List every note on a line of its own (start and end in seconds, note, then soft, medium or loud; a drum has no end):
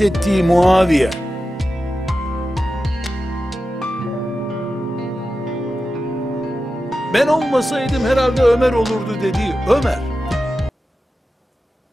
0.00 0.13 C#2 loud
0.00 0.14 C#3 medium
0.00 0.15 B3 medium
0.00 0.26 B3 medium
0.00 0.15 F4 medium
0.00 0.19 D#5 medium
0.11 0.61 C2 loud
0.11 3.96 C3 medium
0.11 4.02 C3 medium
0.11 3.97 A#3 medium
0.11 3.98 E4 medium
0.11 3.98 C5 medium
0.11 0.64 D5 medium
0.11 3.98 G5 medium
0.11 2.06 A#5 medium
0.11 kick loud
0.11 closed hi-hat medium
0.17 3.99 E4 medium
0.17 4.00 C5 medium
0.62 1.10 C2 loud
0.62 2.07 G3 medium
0.62 2.12 E5 medium
0.62 kick medium
0.62 closed hi-hat medium
1.12 2.56 A#3 medium
1.12 finger snap loud
1.12 closed hi-hat medium
1.60 2.06 C2 loud
1.60 4.13 E4 medium
1.60 kick medium
1.60 closed hi-hat medium
2.07 2.55 C2 loud
2.07 3.04 G3 medium
2.07 3.99 C6 medium
2.07 2.53 C6 medium
2.07 kick medium
2.07 closed hi-hat medium
2.57 2.84 C2 loud
2.57 2.85 G#3 medium
2.57 3.85 A#5 loud
2.57 kick medium
2.57 closed hi-hat medium
2.85 3.51 C2 loud
2.85 3.52 A#3 medium
2.85 kick medium
3.04 4.13 G3 medium
3.04 finger snap loud
3.04 closed hi-hat medium
3.52 4.98 A#3 medium
3.52 closed hi-hat medium
3.82 7.37 D6 loud
3.98 7.89 A#2 medium
3.98 7.83 C3 medium
3.98 7.85 G#3 medium
3.98 7.84 C4 medium
3.98 7.85 F4 medium
3.98 7.84 G#4 medium
3.98 7.85 D5 medium
3.98 7.84 A#5 medium
4.04 7.86 F4 medium
4.04 4.12 C#5 medium
4.13 7.91 D5 medium
4.50 6.91 F3 medium
4.98 6.43 A#3 medium
5.47 8.00 D4 medium
5.95 7.88 D3 medium
6.43 7.40 A#3 medium
6.92 8.00 F3 medium
6.92 7.37 A#5 loud
7.40 8.16 A#3 medium
7.40 8.41 G5 loud
7.85 8.35 C2 loud
7.85 10.69 C3 medium
7.85 9.81 C3 medium
7.85 10.69 A#3 medium
7.85 10.69 D#4 medium
7.85 10.69 G4 medium
7.85 10.69 A#5 medium
7.85 10.69 C6 medium
7.85 kick loud
7.85 closed hi-hat medium
7.85 crash loud
7.91 10.69 D#4 medium
7.91 7.99 A#4 medium
8.00 10.69 C5 medium
8.16 8.65 A#3 medium
8.37 8.84 C2 loud
8.37 9.61 D#4 medium
8.37 9.37 F5 medium
8.37 kick medium
8.37 closed hi-hat medium
8.65 9.13 A#3 medium
8.85 9.33 G3 medium
8.85 clap loud
8.85 closed hi-hat medium
9.13 10.10 A#3 medium
9.34 9.80 C2 loud
9.34 10.69 G3 medium
9.34 9.79 G5 loud
9.34 kick medium
9.34 closed hi-hat medium
9.62 10.30 D#4 medium
9.82 10.29 C2 loud
9.82 10.69 C3 medium
9.82 9.93 F5 loud
9.82 kick loud
9.82 closed hi-hat medium
10.10 10.58 A#3 medium
10.25 10.31 F5 medium
10.30 10.69 C3 loud
10.30 10.69 D#4 medium
10.30 10.69 D#5 loud
10.30 kick medium
10.30 closed hi-hat medium
10.59 10.69 A#3 medium
10.59 kick medium